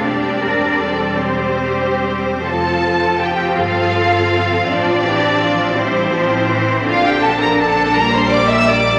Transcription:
<<
  \new Staff \with { instrumentName = "Violin section" } { \time 6/8 \key f \major \tempo 4. = 54 d''4. c''4. | a''4 g''8 f''4. | d''4. c''4. | f''16 g''16 a''16 bes''16 a''8 bes''16 c'''16 d'''16 e'''16 d'''8 | }
  \new Staff \with { instrumentName = "Violin section" } { \time 6/8 \key f \major d'4. c'4. | a'4 g'8 f'4. | d'4. c'4. | f'16 g'16 a'16 bes'16 a'8 bes'16 c''16 d''16 e''16 d''8 | }
  \new Staff \with { instrumentName = "Cello section" } { \time 6/8 \key f \major g'8 bes'8 a'8 g'4. | f'4. a'4. | f'8 g'8 f'8 e'4. | d'2. | }
  \new Staff \with { instrumentName = "Viola section" } { \clef bass \time 6/8 \key f \major << { c'2. | c'2.~ | c'2.~ | c'4. bes4. | } \\ { g2. | f2. | f8 e8 f8 g8 f8 e8 | d4. g4. | } >> }
  \new Staff \with { instrumentName = "Double bass section" } { \clef bass \time 6/8 \key f \major e,,2. | f,,4. g,,4. | a,,2. | bes,,2. | }
>>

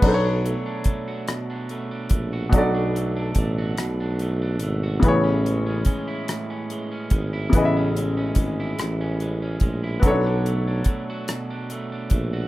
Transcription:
<<
  \new Staff \with { instrumentName = "Grand piano" } { \time 6/8 \key b \dorian \tempo 4. = 48 <fis b d' a' c'' cis''>2. | <b, fis d' a' d''>2. | <cis e b gis' cis''>2. | <cis e b gis' dis'' e''>2. |
<fis b cis' d' a' cis''>2. | }
  \new Staff \with { instrumentName = "Clean electric guitar" } { \time 6/8 \key b \dorian b,16 d'16 a16 d'16 a16 fis'16 b,16 d'16 a16 d'16 a16 fis'16 | b,16 d'16 a16 d'16 a16 fis'16 b,16 d'16 a16 d'16 a16 fis'16 | a,16 cis'16 gis16 cis'16 gis16 e'16 a,16 cis'16 gis16 cis'16 gis16 e'16 | a,16 cis'16 gis16 cis'16 gis16 e'16 a,16 cis'16 gis16 cis'16 gis16 e'16 |
b,16 d'16 a16 d'16 a16 fis'16 b,16 d'16 a16 d'16 a16 fis'16 | }
  \new Staff \with { instrumentName = "Tuba" } { \clef bass \time 6/8 \key b \dorian b,,8 r8 ais,,8 r4 ais,,8 | b,,4 a,,8 b,,4 gis,,8 | a,,4 gis,,8 r4 gis,,8 | a,,4 gis,,8 a,,4 ais,,8 |
b,,4 ais,,8 r4 ais,,8 | }
  \new DrumStaff \with { instrumentName = "Drums" } \drummode { \time 6/8 <cymc bd>8 hh8 <hh bd>8 <hh ss>8 hh8 <hh bd>8 | <hh bd>8 hh8 <hh bd>8 <hh ss>8 hh8 hh8 | <hh bd>8 hh8 <hh bd>8 <hh ss>8 hh8 <hh bd>8 | <hh bd>8 hh8 <hh bd>8 <hh ss>8 hh8 <hh bd>8 |
<hh bd>8 hh8 <hh bd>8 <hh ss>8 hh8 <hh bd>8 | }
>>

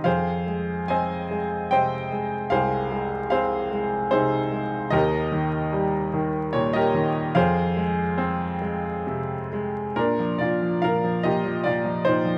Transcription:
<<
  \new Staff \with { instrumentName = "Grand piano" } { \time 3/4 \key f \minor \tempo 4 = 74 <aes' c'' f''>4 <c'' ees'' aes''>4 <c'' ees'' g''>4 | <aes' c'' f''>4 <aes' c'' f''>4 <ees' aes' c''>4 | <g' bes' ees''>2 des''16 <g' bes' ees''>8. | <aes' c'' f''>2~ <aes' c'' f''>8 r8 |
\key bes \mixolydian <d' bes'>8 <f' d''>8 <bes' f''>8 <g' ees''>8 <f' d''>8 <ees' c''>8 | }
  \new Staff \with { instrumentName = "Grand piano" } { \clef bass \time 3/4 \key f \minor f,8 aes8 c'8 aes8 c8 aes8 | c,8 aes8 c'8 aes8 c8 aes8 | ees,8 ees8 g8 ees8 bes,8 ees8 | f,8 aes8 c'8 aes8 c8 aes8 |
\key bes \mixolydian bes,16 f16 bes,16 f16 bes,16 f16 bes,16 f16 bes,16 f16 bes,16 f16 | }
>>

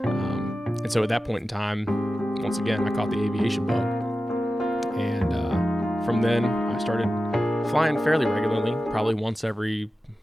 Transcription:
<<
  \new Staff \with { instrumentName = "Grand piano" } { \time 6/8 \key bes \mixolydian \tempo 4. = 66 <d' d''>2 r4 | <aes c' g'>8 <aes c' g'>8 <aes c' g'>8 <aes c' g'>8 <aes c' g'>8 <aes c' g'>8 | <bes c' f'>8 <bes c' f'>8 <bes c' f'>8 <bes c' f'>8 <bes c' f'>8 <bes c' f'>8 | <aes ees' f'>8 <aes ees' f'>8 <aes ees' f'>8 <aes ees' f'>8 <aes ees' f'>8 <aes ees' f'>8 |
<bes d' aes'>8 <bes d' aes'>8 <bes d' aes'>8 <bes d' aes'>8 <bes d' aes'>8 <bes d' aes'>8 | }
  \new Staff \with { instrumentName = "Grand piano" } { \clef bass \time 6/8 \key bes \mixolydian <d g c'>8 r2 r8 | r2. | r2. | r2. |
r2. | }
  \new Staff \with { instrumentName = "Cello" } { \clef bass \time 6/8 \key bes \mixolydian bes,4 bes,2 | aes,2~ aes,8 aes,8 | bes,2~ bes,8 ees,8 | f,2~ f,8 aes,8 |
bes,4. r4. | }
>>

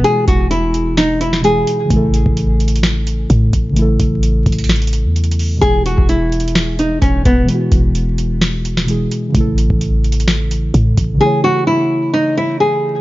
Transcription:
<<
  \new Staff \with { instrumentName = "Nylon-string guitar" } { \time 4/4 \key a \lydian \tempo 4 = 129 gis'8 fis'8 e'4 dis'8 e'8 gis'4 | r1 | r1 | gis'8 fis'8 e'4. dis'8 cis'8 b8 |
r1 | r1 | gis'8 fis'8 e'4 dis'8 e'8 gis'4 | }
  \new Staff \with { instrumentName = "Synth keys" } { \clef bass \time 4/4 \key a \lydian <b, e gis e' fis'>2. <b, e gis e' gis'>4 | <cis e a e' a'>1 | <cis e a e' a'>1 | <b, e gis e' gis'>1 |
<b, e gis e' fis'>2. <b, e gis e' gis'>4 | <cis e a e' a'>1 | <cis e a e' cis''>1 | }
  \new Staff \with { instrumentName = "808-style bass" } { \clef bass \time 4/4 \key a \lydian r8 e,,2. r8 | a,,8. a,,2~ a,,16 a,8 a,,8~ | a,,8 a,,4 a,,4~ a,,16 e,4~ e,16 | e,,8. e,,2~ e,,16 e,,8 e,,8 |
r8 e,,2. r8 | a,,8. a,,2~ a,,16 a,8 a,,8 | r1 | }
  \new DrumStaff \with { instrumentName = "Drums" } \drummode { \time 4/4 hh8 <hh bd>8 hh8 hh8 <hh sn>8 hh16 sn16 hh8 hh8 | <hh bd>8 hh16 bd16 \tuplet 3/2 { hh16 r16 r16 hh16 hh16 hh16 } <hh sn>8 hh8 <hh bd>8 <hh bd>8 | hh8 <hh bd>8 hh8 <hh hho bd>32 hh32 hh32 hh32 <hh sn>32 hh32 hh32 hh32 hh8 \tuplet 3/2 { hh16 hh16 hh16 hho16 r16 r16 } | <hh bd>8 hh16 bd16 \tuplet 3/2 { hh16 r16 r16 hh16 hh16 hh16 } <hh sn>8 hh8 <hh bd>8 <hh bd>8 |
hh8 <hh bd>8 hh8 hh8 <hh sn>8 hh16 sn16 hh8 hh8 | <hh bd>8 hh16 bd16 \tuplet 3/2 { hh16 r16 r16 hh16 hh16 hh16 } <hh sn>8 hh8 <hh bd>8 <hh bd>8 | r4 r4 r4 r4 | }
>>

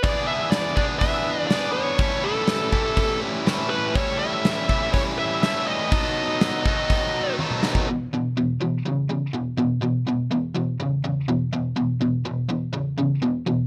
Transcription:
<<
  \new Staff \with { instrumentName = "Lead electric guitar" } { \time 4/4 \key a \major \tempo 4 = 123 d''8 e''8 d''8 d''8 e''4 d''8 cis''8~ | cis''8 a'2 r4 b'8 | cis''8 e''4. cis''8 e''8 e''8 dis''8~ | dis''2. r4 |
r1 | r1 | r1 | }
  \new Staff \with { instrumentName = "Overdriven electric guitar" } { \clef bass \time 4/4 \key a \major <e b d' gis'>4. <e b d' gis'>4. <e b d' gis'>4 | <a, e g cis' e' a'>4. <a, e g cis' e' a'>4. <a, e g cis' e' a'>4 | <a, e g cis' e' a'>4. <a, e g cis' e' a'>4. <a, e g cis' e' a'>4 | <b, dis fis b dis' a'>4. <b, dis fis b dis' a'>4. <b, dis fis b dis' a'>4 |
<e, b,>8 <e, b,>8 <e, b,>8 <e, b,>8 <e, cis>8 <e, cis>8 <e, b,>8 <e, b,>8 | <e, b,>8 <e, b,>8 <e, b,>8 <e, b,>8 <e, cis>8 <e, cis>8 <e, b,>8 <e, b,>8 | <e, b,>8 <e, b,>8 <e, b,>8 <e, b,>8 <e, cis>8 <e, cis>8 <e, b,>8 <e, b,>8 | }
  \new DrumStaff \with { instrumentName = "Drums" } \drummode { \time 4/4 <hho bd>4 <hho sn>8 bd8 <hho bd>4 <hho sn>4 | <hho bd>4 <hho sn>8 bd8 <hho bd>4 <hho sn>4 | <hho bd>4 <hho sn>8 bd8 <hho bd>4 <hho sn>4 | <hho bd>4 <hho sn>8 bd8 <hho bd>4 tommh16 toml16 sn16 bd16 |
r4 r4 r4 r4 | r4 r4 r4 r4 | r4 r4 r4 r4 | }
>>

